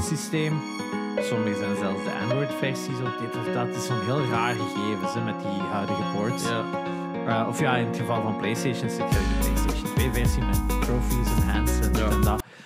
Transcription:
Already playing: F3 A#3 C#4 G#4
0.05 G#3 C#5 C#6
0.35 B3
0.51 D#4
0.79 B3
0.92 G#3
1.17 B3 B4
1.36 D#4
1.64 B3
1.77 G#3
2.05 B3
2.21 D#4
2.30 D#5
2.49 D#4
2.62 F#3
2.89 D#4
3.05 F#4
3.34 D#4
3.46 F#3
3.74 D#4
3.90 F#4
4.18 D#4
4.31 F#3
4.59 C#4
4.75 F4
5.03 C#4
5.16 F3
5.44 C#4
5.60 F4
5.88 C#4
6.01 F3
6.29 C#4
6.45 F4
6.73 C#4
6.86 F3
7.14 A#3
7.30 C#4
7.59 A#3
7.71 F3
7.99 A#3
8.15 C#4
8.43 A#3
8.56 F3
8.84 A#3
9.00 C#4
9.12 G#1 G#3, kick, crash, shaker
9.40 B3, shaker
9.56 D#4, shaker
9.69 cross-stick, shaker
9.85 B3, shaker
9.97 G#3, kick, shaker
10.13 G#1, shaker
10.25 B3, kick, shaker
10.41 D#4
10.53 kick, shaker
10.69 B3, shaker
10.81 G#3, cross-stick, shaker
11.10 B3, shaker
11.26 D#4, shaker
11.30 shaker
11.35 B1, kick, shaker
11.39 shaker
11.44 shaker
11.49 shaker
11.54 D#4
11.67 F#3, shaker
11.83 shaker
11.94 D#4, cross-stick, shaker
12.11 F#4, shaker
12.23 kick, shaker

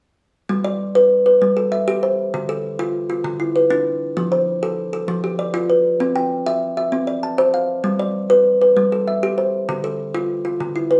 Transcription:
0.49 G3
0.64 D5
0.95 B4
1.26 B4
1.42 G3
1.57 A4
1.72 E5
1.88 G4
2.03 C5
2.34 D3
2.49 A4
2.79 F4
3.10 F4
3.24 D3
3.40 E4
3.56 B4
3.70 D4
4.17 F3
4.32 C5
4.63 A4
4.93 A4
5.08 F3
5.24 G4
5.39 D5
5.54 F4
5.70 B4
6.00 C4
6.16 G5
6.46 E5
6.77 E5
6.92 C4
7.07 D5
7.23 A5
7.38 C5
7.54 F5
7.84 G3
7.99 D5
8.30 B4
8.62 B4
8.77 G3
8.92 A4
9.08 E5
9.23 G4
9.38 C5
9.69 D3
9.84 A4
10.14 F4
10.45 F4
10.60 D3
10.76 E4
10.91 B4

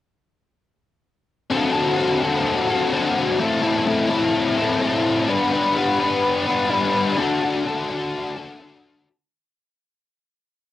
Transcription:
1.50 D3 C4 F#4 A4
1.73 C4 F#4 A4
1.96 D3 C4 F#4 A4
2.21 C4 F#4 A4
2.69 C4 F#4 A4
2.92 D3 C4 F#4 A4
3.38 A2 E3 A3 C4 E4 A4
3.62 A3 C4 E4 A4
3.85 A2 E3 A3 C4 E4 A4
4.09 A3 C4 E4 A4
4.57 A3 C4 E4 A4
4.80 A3 C4 E4 A4
5.28 G3 B3 D4 B4
5.52 B3 D4 B4
5.75 G3 B3 D4 B4
5.99 B3 D4 B4
6.46 B3 D4 B4
6.70 G3 B3 D4 B4
7.17 D3 D4 F#4 A4
7.41 D4 F#4 A4
7.65 D3 D4 F#4 A4
7.89 D4 F#4 A4
8.36 D4 F#4 A4
8.60 D3 D4 F#4 A4

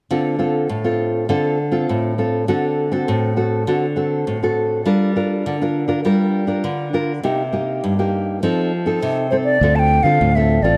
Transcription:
0.11 D3 C4 F4 A4
0.39 C4 F4 A4
0.69 A2
0.84 C4 F4 A4
1.29 D3 C4 F4 A4
1.71 C4 F4 A4
1.89 A2
2.18 C4 F4 A4
2.48 D3 C4 F#4 A4
2.92 C4 F#4 A4
3.08 A2
3.36 C4 F#4 A4
3.67 D3 C4 F#4 A4
3.96 C4 F#4 A4
4.27 A2
4.43 C4 F#4 A4
4.86 G3 D4 F4 A#4
5.16 D4 F4 A#4
5.46 D3
5.62 D4 F4 A#4
5.88 D4 F4 A#4
6.05 G3 D4 F4 A#4
6.47 D4 F4 A#4
6.64 D3
6.93 D4 F4 A#4
7.23 C3 A#3 D#4 G4
7.53 A#3 D#4 G4
7.84 G2
7.99 A#3 D#4 G4
8.43 F3 C4 D#4 A4
8.86 C4 D#4 A4
9.02 C3
9.30 C4 D#4 A4 C5
9.44 D5
9.61 D2 D3 C4 F4 A4
9.76 G5 A5
10.03 D3 C4 F4 A4 F5
10.21 D2 A2
10.35 C4 F4 A4 E5
10.62 A1 C4 F4 A4 D5

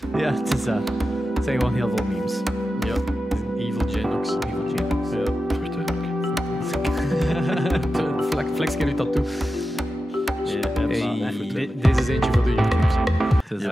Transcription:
Already playing: G3 A3 C4 E4 G4 A4
0.03 djembe tone
0.14 A3 C4 E4 G4 B4
0.52 djembe slap
0.87 djembe slap
1.00 djembe tone
1.36 djembe tone
1.61 djembe tone
1.98 djembe slap
2.47 djembe slap
2.82 djembe slap
2.96 djembe tone
3.07 djembe tone
3.31 djembe tone
3.80 djembe tone
3.94 djembe tone
4.04 F3 B3 D4 F4 G4
4.29 G4
4.42 G5, djembe slap
4.53 G4
4.66 F4
4.77 D5, djembe slap
4.91 D4, djembe tone
5.15 B4
5.27 djembe tone
5.50 djembe tone
5.64 F4
5.88 djembe slap
6.24 G4
6.37 G5, djembe slap
6.48 G4
6.62 F4
6.73 D5, djembe slap
6.86 D4, djembe tone
6.97 djembe tone
7.10 B4
7.21 djembe tone
7.59 F4
7.70 djembe tone
7.83 djembe tone
7.95 B3 D4 F4 G4
8.19 G4
8.32 G5, djembe slap
8.43 G4
8.56 F4
8.67 D5, djembe slap
8.81 D4, djembe tone
9.05 B4
9.17 djembe tone
9.41 djembe tone
9.54 F4
9.79 djembe slap
10.14 G4
10.27 G5, djembe slap
10.39 G4
10.52 F4
10.63 D5, djembe slap
10.76 D4, djembe tone
11.85 A1 C3 A3 C4 E4 G4, kick, impact
11.98 cross-stick
12.09 A4
12.22 A3 C4 E4 G4 A5
12.34 A4, kick, cross-stick
12.47 G4
12.58 A2 A3 C4 E4 G4 E5
12.71 E2 E4, cross-stick
12.82 A3 C4 E4 G4, kick
12.95 C5
13.07 E2, cross-stick
13.20 A3 C4 E4 G4
13.31 kick

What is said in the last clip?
ja, het is dat. Het zijn gewoon heel veel memes. Ja, Evil Janox. eh, Evil Janox. Ja. Fortuinlijk. Fortuin. Flex, flex keer u dat toe. Ja, ja, Hey. maar, de- deze is eentje voor de YouTubes. Het is dat.